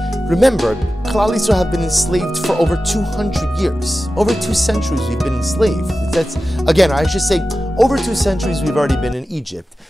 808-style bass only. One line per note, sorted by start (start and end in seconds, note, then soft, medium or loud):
0.00 0.78 G#1 loud
0.82 1.26 G#1 loud
1.51 2.17 G#1 loud
2.66 3.33 G#1 loud
3.36 4.30 C#2 loud
4.28 4.50 G#2 loud
4.51 4.99 C#2 loud
4.97 5.10 E2 medium
5.09 5.20 C#2 medium
5.20 5.87 C#2 loud
5.89 6.12 C#2 loud
6.36 7.02 C#2 loud
7.05 8.16 G#1 loud
8.20 8.65 G#1 loud
8.89 9.13 G#1 loud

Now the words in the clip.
Remember, Klal Yisrael have been enslaved for over 200 years. Over two centuries we've been enslaved. That's, again, I should say, over two centuries we've already been in Egypt.